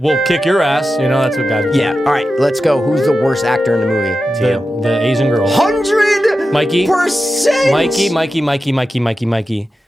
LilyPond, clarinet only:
\new Staff \with { instrumentName = "Clarinet" } { \time 3/4 \key g \minor \tempo 4 = 95 c''8 d''8 ees''8 d''8 c''8 bes'8 | a'8 g'8 f'8 a'8 bes'4 | c''8 d''8 r8 ees''8 d''4 | g'2 r4 |
g'8 r2 r8 | }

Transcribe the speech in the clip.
We'll, we'll kick your ass. You know, that's what guys would yeah. All right, let's go. Who's the worst actor in the movie to The, you? the Asian girl. Hundred Mikey? percent. Mikey, Mikey, Mikey, Mikey, Mikey, Mikey.